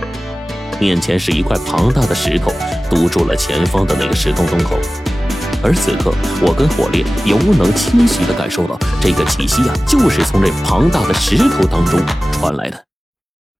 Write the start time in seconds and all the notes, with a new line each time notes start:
Already playing: A1 A2 A3 C4 D4 E4 A4
0.02 cross-stick
0.13 A2 A3 C4 E4 A4, open hi-hat
0.49 A2 A3 C4 E4 A4, open hi-hat
0.61 open hi-hat
0.72 A2 A3 C4 E4 A4, cross-stick
0.95 A2 A3 C4 E4 A4
1.08 open hi-hat
1.31 D2 D3 F#3 A3 D4 F#4 A4 D5, kick, snare, closed hi-hat, riser, shaker
1.55 open hi-hat, shaker
1.66 D2 D3 F#3 A3 D4 F#4 A4 D5, closed hi-hat, shaker
1.78 kick, snare, closed hi-hat, shaker
1.90 cross-stick, closed hi-hat, shaker
2.01 D2 D3 F#3 A3 D4 F#4 A4 E5, open hi-hat, shaker
2.13 closed hi-hat, shaker
2.25 E5, kick, snare, closed hi-hat, shaker
2.36 D2 D3 F#3 A3 D4 F#4 A4 C5, closed hi-hat
2.48 D2 F#4 A4 D5 E5, open hi-hat, shaker
2.60 D3 F#3 A3 D4 F#5, closed hi-hat, shaker
2.72 E5, kick, snare, closed hi-hat, shaker
2.83 D2 D3 F#3 A3 D4 F#4 A4 C5, shaker
2.95 cross-stick, open hi-hat, shaker
3.07 closed hi-hat, shaker
3.18 D2 D3 F#3 A3 D4 F#4 A4 D5, kick, snare, closed hi-hat, shaker
3.31 D5, cross-stick
3.42 open hi-hat, shaker
3.53 D2 D3 F#3 A3 D4 F#4 A4 D5, closed hi-hat, shaker
3.66 kick, snare, closed hi-hat, shaker
3.77 cross-stick, closed hi-hat, shaker
3.89 D2 D3 F#3 A3 D4 F#4 A4 E5, open hi-hat, shaker
4.01 B4, closed hi-hat, shaker
4.13 kick, snare, closed hi-hat, shaker
4.24 D2 D3 F#3 A3 D4 F#4 A4 C5, open hi-hat
4.36 D2 F#4 A4 E5, open hi-hat, shaker
4.47 D3 F#3 A3 D4, cross-stick, closed hi-hat, shaker
4.59 A4, kick, snare, closed hi-hat, shaker
4.71 D2 D3 F#3 A3 D4 F#4 A4 C5, shaker
4.83 open hi-hat, shaker
4.95 closed hi-hat, shaker
5.06 G1 G2 E3 G3 B3 D4 E4 G4 B4 D5, kick, snare, closed hi-hat, shaker
5.30 snare, open hi-hat, shaker
5.41 G1 G2 E3 G3 B3 D4 E4 G4 D5, closed hi-hat, shaker
5.53 kick, snare, closed hi-hat, shaker
5.65 closed hi-hat, shaker
5.76 G1 G2 E3 G3 B3 D4 E4 G4 E5, snare, open hi-hat, shaker
5.88 closed hi-hat, shaker
6.00 kick, snare, closed hi-hat, shaker
6.11 G1 G2 E3 G3 B3 D4 E4 G4 B4, closed hi-hat
6.24 G1 B3 D4 E4 G4 E5, snare, open hi-hat, shaker
6.35 G2 E3 G3 B3 D4, closed hi-hat, shaker
6.47 kick, snare, closed hi-hat, shaker
6.58 G1 G2 E3 G3 B3 D4 E4 G4 B4, shaker
6.70 snare, open hi-hat, shaker
6.82 closed hi-hat, shaker
6.93 G1 G2 E3 G3 B3 D4 E4 G4 D5, kick, snare, closed hi-hat, shaker
7.06 snare, shaker
7.17 snare, open hi-hat, shaker
7.28 G1 G2 E3 G3 B3 D4 E4 G4 D5, snare, closed hi-hat, shaker
7.41 kick, snare, closed hi-hat, shaker
7.52 snare, closed hi-hat, shaker
7.63 G1 G2 E3 G3 B3 D4 E4 G4 E5, snare, open hi-hat, shaker
7.76 snare, closed hi-hat, shaker
7.88 kick, snare, closed hi-hat, swell, shaker
7.99 G1 G2 E3 G3 B3 D4 E4 G4 B4, snare, open hi-hat
8.11 G1 B3 D4 E4 G4 G5, snare, open hi-hat, shaker
8.22 G1 G2 E3 G3 B3 D4 E4 G4 E5, snare, closed hi-hat, shaker
8.81 D2 D3 D4 F#4 A4 D5 D6, kick, closed hi-hat, crash, impact, shaker
8.93 cross-stick
9.05 open hi-hat, shaker
9.16 D2 F#4 A4 D5 D6, closed hi-hat, shaker
9.28 kick, clap, closed hi-hat, shaker
9.40 cross-stick, closed hi-hat, shaker
9.52 D2 F#4 A4 E5 E6, open hi-hat, shaker
9.63 closed hi-hat, shaker
9.75 kick, closed hi-hat, shaker
9.87 D2 F#4 A4 C5 C6, closed hi-hat
9.99 D2 F#4 A4 E5 E6, open hi-hat, shaker
10.10 closed hi-hat, shaker
10.22 kick, clap, closed hi-hat, shaker
10.34 D2 F#4 A4 C5 C6, shaker
10.45 cross-stick, open hi-hat, shaker
10.57 closed hi-hat, shaker
10.69 D2 F#4 A4 D5 D6, kick, closed hi-hat, shaker
10.81 cross-stick
10.92 open hi-hat, shaker
11.04 D2 F#4 A4 D5 D6, closed hi-hat, shaker
11.15 kick, clap, closed hi-hat, shaker
11.27 cross-stick, closed hi-hat, shaker
11.39 D2 F#4 A4 E5 E6, open hi-hat, shaker
11.51 closed hi-hat, shaker
11.63 kick, closed hi-hat, shaker
11.74 D2 F#4 A4 C5 C6, closed hi-hat
11.86 D2 F#4 A4 E5 E6, open hi-hat, shaker
11.98 cross-stick, closed hi-hat, shaker
12.09 kick, clap, closed hi-hat, shaker
12.21 D2 F#4 A4 C5 C6, shaker
12.33 open hi-hat, shaker
12.45 closed hi-hat, shaker